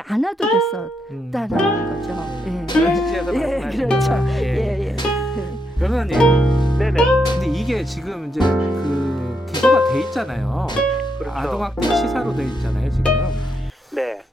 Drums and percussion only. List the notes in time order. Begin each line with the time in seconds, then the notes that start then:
1.52 brush sweep
2.68 brush sweep, snare, hi-hat pedal
3.83 brush sweep
4.98 brush sweep, snare, hi-hat pedal
6.12 brush sweep, snare
7.25 brush sweep, snare, hi-hat pedal
8.40 brush sweep, snare
9.54 brush sweep, snare, hi-hat pedal
10.68 brush sweep, snare
11.82 brush sweep, snare, hi-hat pedal
12.96 brush sweep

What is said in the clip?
않아도 됐었다라는 음. 거죠. 예. 그런 취지에서 예, 말씀하신 그렇죠. 거다. 예. 예, 예. 예. 변호사님. 네네. 근데 이게 지금 이제 그 기소가 돼 있잖아요. 그렇죠. 아동학대 치사로 돼 있잖아요, 지금. 네.